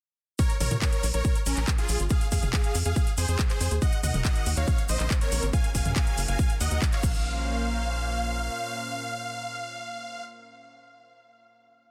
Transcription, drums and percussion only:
0.39 kick loud
0.39 closed hi-hat medium
0.39 shaker medium
0.50 closed hi-hat medium
0.50 shaker soft
0.60 open hi-hat loud
0.60 mid tom medium
0.60 shaker loud
0.71 closed hi-hat medium
0.71 mid tom medium
0.71 shaker soft
0.82 kick loud
0.82 clap loud
0.82 closed hi-hat medium
0.82 shaker medium
0.93 closed hi-hat medium
0.93 shaker soft
1.03 open hi-hat loud
1.03 shaker loud
1.13 closed hi-hat medium
1.13 shaker soft
1.25 kick loud
1.25 closed hi-hat medium
1.25 shaker medium
1.35 closed hi-hat medium
1.35 shaker soft
1.46 open hi-hat loud
1.46 shaker loud
1.57 clap soft
1.57 closed hi-hat medium
1.57 shaker soft
1.68 kick loud
1.68 clap loud
1.68 closed hi-hat medium
1.68 shaker medium
1.78 closed hi-hat medium
1.78 shaker soft
1.89 open hi-hat loud
1.89 shaker medium
2.00 closed hi-hat medium
2.00 shaker soft
2.10 kick loud
2.10 closed hi-hat medium
2.10 shaker medium
2.21 closed hi-hat medium
2.21 shaker soft
2.31 kick medium
2.31 open hi-hat loud
2.31 shaker medium
2.43 closed hi-hat medium
2.43 mid tom medium
2.43 shaker soft
2.53 kick loud
2.53 clap loud
2.53 closed hi-hat medium
2.53 shaker medium
2.63 closed hi-hat medium
2.63 shaker soft
2.75 open hi-hat loud
2.75 shaker loud
2.85 closed hi-hat medium
2.85 shaker soft
2.96 kick loud
2.96 closed hi-hat medium
2.96 shaker medium
3.07 closed hi-hat medium
3.07 shaker soft
3.17 open hi-hat loud
3.17 shaker loud
3.28 closed hi-hat medium
3.28 shaker soft
3.39 kick loud
3.39 clap loud
3.39 closed hi-hat medium
3.39 shaker medium
3.50 clap soft
3.50 closed hi-hat medium
3.50 shaker soft
3.61 open hi-hat loud
3.61 shaker loud
3.71 closed hi-hat medium
3.71 shaker soft
3.82 kick loud
3.82 closed hi-hat medium
3.82 shaker medium
3.92 closed hi-hat medium
3.92 shaker soft
4.03 open hi-hat loud
4.03 mid tom medium
4.03 shaker loud
4.14 closed hi-hat medium
4.14 mid tom medium
4.14 shaker soft
4.25 kick loud
4.25 clap loud
4.25 closed hi-hat medium
4.25 shaker medium
4.35 closed hi-hat medium
4.35 shaker soft
4.46 open hi-hat loud
4.46 shaker loud
4.56 closed hi-hat medium
4.56 shaker soft
4.67 kick loud
4.67 closed hi-hat medium
4.67 shaker medium
4.78 closed hi-hat medium
4.78 shaker soft
4.89 open hi-hat loud
4.89 shaker loud
5.00 clap soft
5.00 closed hi-hat medium
5.00 shaker soft
5.10 kick loud
5.10 clap loud
5.10 closed hi-hat medium
5.10 shaker medium
5.21 closed hi-hat medium
5.21 shaker soft
5.32 open hi-hat loud
5.32 shaker medium
5.43 closed hi-hat medium
5.43 shaker soft
5.53 kick loud
5.53 closed hi-hat medium
5.53 shaker medium
5.64 closed hi-hat medium
5.64 shaker soft
5.75 kick medium
5.75 open hi-hat loud
5.75 shaker medium
5.85 closed hi-hat medium
5.85 mid tom medium
5.85 shaker soft
5.96 kick loud
5.96 clap loud
5.96 closed hi-hat medium
5.96 shaker medium
6.07 closed hi-hat medium
6.07 shaker soft
6.18 open hi-hat loud
6.18 shaker medium
6.28 closed hi-hat medium
6.28 shaker soft
6.39 kick loud
6.39 closed hi-hat medium
6.39 shaker medium
6.50 closed hi-hat medium
6.50 shaker soft
6.61 open hi-hat loud
6.61 shaker loud
6.71 closed hi-hat medium
6.71 shaker soft
6.82 kick loud
6.82 clap loud
6.82 closed hi-hat medium
6.82 shaker medium
6.92 clap soft
6.92 closed hi-hat medium
6.92 shaker soft
7.03 kick loud
7.03 crash medium
7.03 shaker medium
7.14 shaker soft

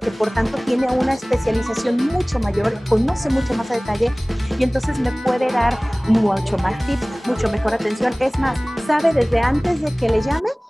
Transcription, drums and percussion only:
0.01 snare loud
0.01 ride medium
0.01 tambourine soft
0.13 snare soft
0.13 tambourine soft
0.23 ride medium
0.23 tambourine medium
0.35 tambourine soft
0.45 snare loud
0.45 ride medium
0.45 tambourine soft
0.56 snare loud
0.56 ride medium
0.56 tambourine soft
0.67 snare loud
0.67 ride medium
0.67 tambourine medium
0.79 tambourine soft
0.88 snare soft
0.88 ride medium
0.88 tambourine soft
1.00 snare medium
1.00 ride medium
1.00 tambourine soft
1.11 tambourine medium
1.22 snare soft
1.22 ride medium
1.22 tambourine soft
1.33 kick loud
1.33 ride medium
1.33 tambourine soft
1.44 snare soft
1.44 tambourine soft
1.54 kick medium
1.54 ride medium
1.54 tambourine medium
1.66 tambourine soft
1.76 snare loud
1.76 ride medium
1.76 tambourine soft
1.88 tambourine soft
1.99 snare soft
1.99 ride medium
1.99 tambourine medium
2.10 tambourine soft
2.20 ride medium
2.20 tambourine soft
2.32 kick loud
2.32 tambourine soft
2.42 kick loud
2.42 ride medium
2.42 tambourine medium
2.54 tambourine soft
2.64 snare loud
2.64 ride medium
2.64 tambourine soft
2.75 ride soft
2.75 tambourine soft
2.86 ride medium
2.86 tambourine medium
2.97 ride soft
2.97 tambourine soft
3.08 kick loud
3.08 ride medium
3.08 tambourine soft
3.19 tambourine soft
3.30 kick medium
3.30 open hi-hat medium
3.30 tambourine medium
3.41 kick loud
3.41 tambourine soft
3.52 snare loud
3.52 ride medium
3.52 tambourine soft
3.63 snare medium
3.63 tambourine soft
3.74 ride medium
3.74 tambourine medium
3.85 tambourine soft
3.95 ride medium
3.95 tambourine soft
4.07 kick medium
4.07 tambourine soft
4.17 ride medium
4.17 tambourine medium
4.29 snare medium
4.29 tambourine soft
4.39 ride medium
4.39 tambourine soft
4.51 snare loud
4.51 tambourine soft
4.61 ride medium
4.61 tambourine medium
4.73 tambourine soft
4.83 kick loud
4.83 ride medium
4.83 tambourine soft
4.93 snare soft
4.93 tambourine soft
5.04 kick medium
5.04 ride medium
5.04 tambourine medium
5.17 tambourine soft
5.26 snare loud
5.26 ride medium
5.26 tambourine soft
5.38 tambourine soft
5.49 snare soft
5.49 ride medium
5.49 tambourine medium
5.60 tambourine soft
5.71 ride medium
5.71 tambourine soft
5.82 kick medium
5.82 tambourine soft
5.93 kick medium
5.93 ride medium
5.93 tambourine medium
6.04 tambourine soft
6.14 snare loud
6.14 ride medium
6.14 tambourine soft
6.25 ride soft
6.25 tambourine soft
6.36 ride medium
6.36 tambourine medium
6.47 ride soft
6.47 tambourine soft
6.58 kick loud
6.58 ride medium
6.58 tambourine soft
6.70 tambourine soft
6.80 kick loud
6.80 open hi-hat medium
6.80 tambourine medium
6.92 kick loud
6.92 tambourine soft
7.02 snare loud
7.02 ride medium
7.02 tambourine soft
7.14 snare soft
7.14 tambourine soft
7.24 ride medium
7.24 tambourine medium
7.35 tambourine soft
7.46 ride medium
7.46 tambourine soft
7.57 kick loud
7.57 tambourine soft
7.68 ride medium
7.68 tambourine medium
7.79 snare medium
7.79 tambourine soft
7.90 ride medium
7.90 tambourine soft
8.00 snare loud
8.00 tambourine soft
8.12 ride medium
8.12 tambourine medium
8.23 tambourine soft
8.34 kick loud
8.34 ride medium
8.34 tambourine soft
8.45 snare soft
8.45 tambourine soft
8.55 kick medium
8.55 ride medium
8.55 tambourine medium
8.67 tambourine soft
8.77 snare loud
8.77 ride medium
8.77 tambourine soft
8.89 tambourine soft
8.99 snare soft
8.99 ride medium
8.99 tambourine medium
9.10 tambourine soft
9.21 ride medium
9.21 tambourine soft
9.32 kick loud
9.32 tambourine soft
9.43 kick loud
9.43 ride medium
9.43 tambourine medium
9.54 tambourine soft
9.64 snare loud
9.64 ride medium
9.64 tambourine soft
9.76 ride soft
9.76 tambourine soft
9.87 ride medium
9.87 tambourine medium
9.98 ride soft
9.98 tambourine soft
10.09 kick loud
10.09 ride medium
10.09 tambourine soft
10.20 tambourine soft
10.31 kick loud
10.31 open hi-hat medium
10.31 tambourine medium

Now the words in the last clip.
que por tanto tiene una especialización mucho mayor, conoce mucho más a detalle y entonces me puede dar mucho más tips, mucho mejor atención. Es más, sabe desde antes de que le llame,